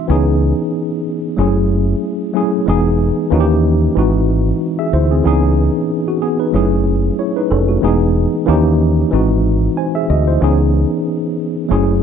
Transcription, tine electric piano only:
0.08 1.29 E3 medium
0.08 1.29 B3 medium
0.08 1.29 C#4 medium
0.08 1.30 D#4 medium
0.08 1.30 G#4 medium
1.37 2.27 F#3 medium
1.37 2.28 A3 medium
1.37 2.28 C#4 medium
1.37 2.29 E4 medium
1.37 2.29 G#4 medium
2.33 2.64 F#3 medium
2.33 2.64 A3 medium
2.33 2.64 C#4 medium
2.33 2.65 E4 medium
2.33 2.65 G#4 medium
2.66 3.29 E3 medium
2.66 3.31 G#3 medium
2.66 3.31 B3 medium
2.66 3.32 D#4 medium
2.66 3.32 G#4 medium
3.30 3.91 E3 medium
3.30 3.91 A#3 medium
3.30 3.92 C#4 medium
3.30 3.92 D#4 medium
3.30 3.39 F#4 medium
3.40 3.96 G4 loud
3.95 4.86 E3 medium
3.95 4.86 G#3 medium
3.95 4.28 C4 medium
3.95 4.28 D#4 medium
3.95 4.29 F#4 medium
4.79 4.92 G#4 medium
4.79 4.92 E5 medium
4.93 5.09 E4 medium
4.93 5.09 C5 medium
5.11 5.41 C4 medium
5.11 5.26 G#4 medium
5.24 6.45 E3 medium
5.24 5.56 B3 medium
5.24 5.57 C#4 medium
5.24 5.57 D#4 medium
5.24 5.58 G#4 medium
6.08 6.21 F#4 medium
6.22 6.38 B3 medium
6.22 6.38 G#4 medium
6.40 6.70 D#4 medium
6.40 6.70 B4 medium
6.52 7.43 F#3 medium
6.52 7.18 A3 medium
6.52 7.18 C#4 medium
6.52 7.18 E4 medium
6.52 7.19 G#4 medium
7.19 7.35 E4 soft
7.19 7.35 C#5 medium
7.36 7.50 D#4 medium
7.36 7.50 B4 medium
7.51 7.67 C#4 medium
7.51 7.67 A4 medium
7.68 7.99 A3 medium
7.68 7.98 F#4 medium
7.81 8.44 E3 medium
7.81 8.46 G#3 medium
7.81 8.47 B3 medium
7.81 8.47 D#4 medium
7.81 8.48 G#4 medium
8.46 9.06 E3 medium
8.46 9.07 A#3 medium
8.46 9.07 C#4 medium
8.46 9.08 D#4 medium
8.46 9.08 G4 loud
9.11 10.01 E3 medium
9.11 10.02 G#3 medium
9.11 10.02 C4 medium
9.11 9.77 D#4 medium
9.11 9.77 F#4 medium
9.77 9.93 C5 soft
9.77 9.93 G#5 medium
9.95 10.08 G#4 medium
9.95 10.08 E5 medium
10.10 10.26 F#4 medium
10.10 10.25 D#5 medium
10.28 10.57 E4 medium
10.28 10.57 C5 medium
10.40 11.61 E3 medium
10.40 11.61 B3 medium
10.40 11.62 C#4 medium
10.40 11.62 D#4 medium
10.40 11.63 G#4 medium
11.69 12.02 F#3 medium
11.69 12.02 A3 medium
11.69 12.02 C#4 medium
11.69 12.02 E4 medium
11.69 12.02 G#4 medium

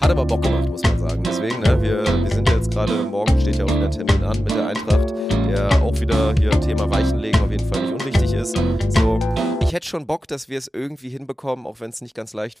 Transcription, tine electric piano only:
0.00 1.61 C4 medium
0.00 1.62 E4 medium
0.05 1.63 F4 medium
0.05 1.64 D5 medium
1.62 3.23 A3 medium
1.62 3.24 E4 medium
1.67 3.25 F4 medium
1.67 1.75 A4 medium
1.75 3.29 B4 medium
3.25 4.86 A3 medium
3.25 4.87 D4 medium
3.29 4.88 E4 medium
3.29 4.89 C5 medium
4.87 6.48 A3 medium
4.87 6.49 F4 medium
4.87 6.50 G4 medium
4.93 6.51 C#5 medium
6.50 8.10 C4 medium
6.50 8.11 E4 medium
6.54 8.12 F4 medium
6.54 6.62 C5 medium
6.62 8.16 D5 medium
8.11 9.70 A3 medium
8.11 8.93 E4 medium
8.15 8.94 F4 medium
8.15 8.95 B4 medium
8.95 9.19 A5 medium
9.21 9.36 B4 medium
9.21 9.36 G5 medium
9.37 9.61 G4 medium
9.37 9.60 E5 medium
9.61 9.70 F4 medium
9.61 9.70 D5 medium

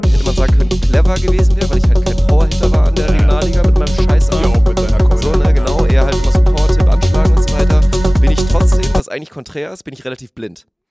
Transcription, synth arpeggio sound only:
0.03 0.08 F#3 medium
0.26 0.30 F#3 medium
0.38 0.42 F#3 medium
0.60 0.64 F#3 medium
0.71 0.75 F#3 medium
0.94 0.98 F#3 medium
1.05 1.09 F#3 medium
1.28 1.32 F#3 medium
1.39 1.43 F#3 medium
1.61 1.65 F#3 medium
1.73 1.77 F#3 medium
1.95 1.99 F#3 medium
2.06 2.11 F#3 medium
2.29 2.33 F#3 medium
2.41 2.45 F#3 medium
2.63 2.67 F#3 medium
2.74 2.78 F#3 medium
2.97 3.01 F#3 medium
3.08 3.12 F#3 medium
3.31 3.35 F#3 medium
3.42 3.46 F#3 medium
3.64 3.69 F#3 medium
3.76 3.80 F#3 medium
3.98 4.02 F#3 medium
4.09 4.14 F#3 medium
4.32 4.36 F#3 medium
4.43 4.47 F#3 medium
4.66 4.70 F#3 medium
4.77 4.81 F#3 medium
5.00 5.04 F#3 medium
5.11 5.15 F#3 medium
5.34 5.38 F#3 medium
5.45 5.49 F#3 medium
5.67 5.71 F#3 medium
5.79 5.83 F#3 medium
6.01 6.05 F#3 medium
6.12 6.17 F#3 medium
6.35 6.39 F#3 medium
6.46 6.50 F#3 medium
6.69 6.73 F#3 medium
6.80 6.84 F#3 medium
7.02 7.07 F#3 medium
7.14 7.18 F#3 medium
7.25 7.29 F#3 medium
7.37 7.41 F#3 medium
7.59 7.63 F#3 medium
7.70 7.74 F#3 medium
7.93 7.97 F#3 medium
8.04 8.08 F#3 medium
8.27 8.31 F#3 medium
8.38 8.42 F#3 medium
8.60 8.65 F#3 medium
8.72 8.76 F#3 medium
8.95 8.99 F#3 medium

